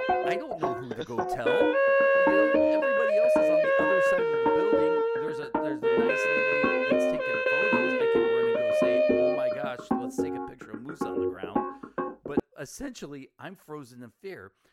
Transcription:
0.00 0.63 C5 medium
0.09 0.23 F#4 medium
0.09 0.23 C5 medium
0.09 0.23 F#5 medium
0.24 0.35 F#4 medium
0.24 0.35 C5 medium
0.24 0.35 F5 medium
0.51 muted clean electric guitar stroke soft
0.63 0.80 F#4 medium
0.63 0.78 C5 medium
0.63 0.78 F5 medium
0.79 muted clean electric guitar stroke medium
0.91 muted clean electric guitar stroke soft
1.18 1.32 F#4 medium
1.18 1.32 C5 medium
1.18 1.32 F#5 medium
1.34 muted clean electric guitar stroke medium
1.45 1.75 B4 loud
1.45 muted clean electric guitar stroke soft
1.60 1.71 D#4 medium
1.60 1.71 A#4 medium
1.60 1.72 C#5 medium
1.72 2.56 C#5 loud
1.72 muted clean electric guitar stroke soft
1.87 muted clean electric guitar stroke soft
2.00 muted clean electric guitar stroke soft
2.15 muted clean electric guitar stroke soft
2.27 2.44 D#4 loud
2.27 2.42 A#4 medium
2.27 2.41 C#5 medium
2.42 muted clean electric guitar stroke medium
2.54 2.79 D#4 medium
2.54 2.80 A#4 medium
2.54 2.80 C#5 medium
2.54 2.81 D#5 loud
2.82 3.11 C#5 loud
2.82 muted clean electric guitar stroke soft
2.97 muted clean electric guitar stroke soft
3.09 3.66 D#5 loud
3.24 muted clean electric guitar stroke soft
3.36 3.53 D#4 medium
3.36 3.51 A#4 medium
3.36 3.50 C#5 medium
3.51 muted clean electric guitar stroke soft
3.64 4.20 C#5 loud
3.64 muted clean electric guitar stroke soft
3.79 3.90 D#4 medium
3.79 3.90 A#4 medium
3.79 3.90 C#5 medium
3.91 muted clean electric guitar stroke soft
4.06 muted clean electric guitar stroke soft
4.18 5.55 A#4 medium
4.18 muted clean electric guitar stroke medium
4.33 muted clean electric guitar stroke soft
4.46 4.63 D#4 medium
4.46 4.61 A#4 medium
4.46 4.60 C#5 medium
4.61 muted clean electric guitar stroke soft
4.72 4.98 D#4 medium
4.72 4.98 A#4 medium
4.72 4.98 C#5 medium
5.00 muted clean electric guitar stroke soft
5.16 muted clean electric guitar stroke medium
5.28 muted clean electric guitar stroke soft
5.43 muted clean electric guitar stroke soft
5.54 5.72 D#4 medium
5.54 5.70 A#4 medium
5.54 5.70 D#5 medium
5.70 muted clean electric guitar stroke soft
5.82 6.07 A#4 medium
5.82 muted clean electric guitar stroke soft
5.97 6.08 C4 medium
5.97 6.09 F#4 medium
5.97 6.09 A#4 medium
6.09 6.93 C5 loud
6.25 muted clean electric guitar stroke soft
6.37 muted clean electric guitar stroke soft
6.52 muted clean electric guitar stroke medium
6.63 6.81 C4 medium
6.63 6.79 F#4 medium
6.63 6.78 A#4 medium
6.79 muted clean electric guitar stroke medium
6.91 7.16 C4 medium
6.91 7.17 F#4 medium
6.91 7.17 A#4 medium
6.91 7.12 D#5 loud
7.12 7.21 D#5 medium
7.18 7.45 C5 loud
7.18 muted clean electric guitar stroke soft
7.34 muted clean electric guitar stroke medium
7.46 8.02 C5 loud
7.62 muted clean electric guitar stroke soft
7.73 7.93 C4 medium
7.73 7.88 F#4 loud
7.73 7.87 A#4 loud
7.88 muted clean electric guitar stroke medium
8.00 8.57 A#4 loud
8.00 muted clean electric guitar stroke medium
8.15 8.26 C4 medium
8.15 8.27 F#4 medium
8.15 8.27 A#4 medium
8.27 muted clean electric guitar stroke soft
8.43 muted clean electric guitar stroke soft
8.55 9.91 D#5 loud
8.55 muted clean electric guitar stroke soft
8.70 muted clean electric guitar stroke medium
8.82 8.99 C4 medium
8.82 8.97 F#4 medium
8.82 8.96 A#4 medium
8.97 muted clean electric guitar stroke medium
9.09 9.34 C4 medium
9.09 9.35 F#4 medium
9.09 9.35 A#4 medium
9.36 muted clean electric guitar stroke soft
9.51 muted clean electric guitar stroke medium
9.64 muted clean electric guitar stroke soft
9.79 muted clean electric guitar stroke soft
9.91 10.08 C4 medium
9.91 10.05 F#4 medium
9.91 10.06 C5 medium
10.06 muted clean electric guitar stroke soft
10.18 10.44 C#4 medium
10.18 10.44 F#4 medium
10.18 10.44 A#4 medium
10.61 muted clean electric guitar stroke soft
10.73 muted clean electric guitar stroke soft
10.89 muted clean electric guitar stroke medium
11.01 11.15 C#4 medium
11.01 11.15 F#4 medium
11.01 11.15 A#4 medium
11.16 11.27 C#4 medium
11.16 11.27 F#4 medium
11.16 11.27 A#4 medium
11.43 muted clean electric guitar stroke soft
11.55 11.72 C#4 medium
11.55 11.70 F#4 medium
11.55 11.70 C5 loud
11.70 muted clean electric guitar stroke medium
11.83 muted clean electric guitar stroke soft
11.98 12.09 C#4 medium
11.98 12.09 F#4 medium
11.98 12.10 C5 medium
12.10 muted clean electric guitar stroke soft
12.26 muted clean electric guitar stroke soft

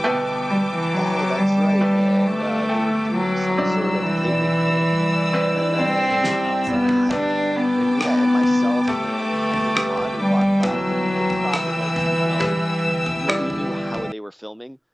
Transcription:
0.00 1.72 A3 medium
0.00 3.53 B4 medium
0.00 3.53 G5 medium
0.00 3.53 D6 medium
0.04 0.67 G1 loud
0.04 1.33 B2 medium
0.04 1.73 B4 medium
0.04 1.72 G5 medium
0.04 3.55 A5 medium
0.51 0.60 G3 medium
0.72 1.34 F#1 medium
0.72 0.95 E3 medium
0.93 1.39 F#3 medium
1.38 2.00 G1 medium
1.38 2.29 G3 medium
1.80 2.65 A3 medium
1.80 2.65 G4 medium
1.80 2.65 B4 medium
2.27 3.55 G1 medium
2.27 3.14 A3 medium
2.68 3.53 A3 medium
2.68 3.54 A4 medium
2.68 3.53 G5 medium
3.15 4.04 F#3 medium
3.56 4.21 C2 loud
3.56 4.86 D3 soft
3.56 5.25 C4 medium
3.56 5.26 E4 soft
3.56 7.07 D5 medium
3.56 5.26 D5 medium
3.56 14.12 G5 medium
3.56 7.07 E6 medium
4.03 5.80 E3 medium
4.25 4.87 B1 medium
4.92 5.53 C2 medium
5.33 6.18 C4 medium
5.33 6.18 E4 medium
5.33 6.18 B4 medium
5.79 7.07 C2 medium
5.79 6.69 C4 medium
6.22 7.06 C3 medium
6.22 7.07 E4 soft
6.22 7.07 G4 medium
6.22 snare soft
6.67 7.11 B3 medium
6.67 mid tom medium
6.89 floor tom medium
7.10 7.73 G1 loud
7.10 8.39 G3 soft
7.10 8.78 A3 medium
7.10 7.57 D4 medium
7.10 8.79 G4 medium
7.10 8.79 B4 medium
7.10 14.12 B4 medium
7.10 10.61 A5 medium
7.10 10.61 D6 medium
7.10 kick medium
7.10 floor tom medium
7.56 8.00 B3 medium
7.77 8.39 F#1 medium
8.00 8.89 B3 medium
8.00 cross-stick medium
8.43 9.06 G1 medium
8.43 floor tom medium
8.87 9.71 A3 medium
8.87 10.20 A3 medium
8.87 9.71 G4 medium
8.87 9.72 A4 medium
8.87 kick medium
8.87 floor tom medium
9.32 10.60 G1 medium
9.54 floor tom medium
9.75 10.59 A3 soft
9.75 10.59 G4 medium
9.75 10.60 B4 medium
9.75 cross-stick medium
9.97 floor tom soft
10.21 10.66 G3 medium
10.41 floor tom soft
10.63 11.26 G1 loud
10.63 11.92 B2 soft
10.63 12.31 E3 medium
10.63 11.55 F#3 medium
10.63 12.31 E4 medium
10.63 12.32 B4 medium
10.63 14.12 E5 medium
10.63 14.12 E6 medium
10.63 kick medium
10.63 floor tom medium
11.30 11.93 F#1 medium
11.30 floor tom medium
11.53 13.73 E3 medium
11.53 cross-stick medium
11.96 12.59 G1 medium
11.96 floor tom medium
12.39 13.24 G3 medium
12.39 13.24 E4 medium
12.39 13.24 B4 medium
12.39 kick medium
12.39 floor tom medium
12.85 14.12 G1 medium
13.06 floor tom medium
13.28 14.12 G3 medium
13.28 14.12 E4 medium
13.28 14.12 D5 medium
13.28 cross-stick loud
13.50 floor tom soft
13.94 floor tom soft

